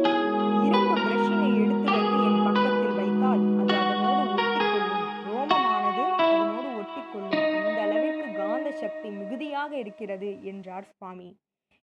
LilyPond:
<<
  \new Staff \with { instrumentName = "Clean electric guitar" } { \time 4/4 \key gis \minor \tempo 4 = 132 gis'4. b'8 ais'4 r4 | gis'4. b'8 r2 | fis'4. ais'8 gis'4 r4 | fis'4. e'8 r2 |
dis'2. r4 | r1 | }
  \new Staff \with { instrumentName = "Glass harmonica" } { \time 4/4 \key gis \minor << { <b ais'>1 | <dis' b'>1 | r1 | r1 |
r1 | r1 | } \\ { <gis fis'>1~ | <gis fis'>1 | r1 | r1 |
r1 | r1 | } >> }
>>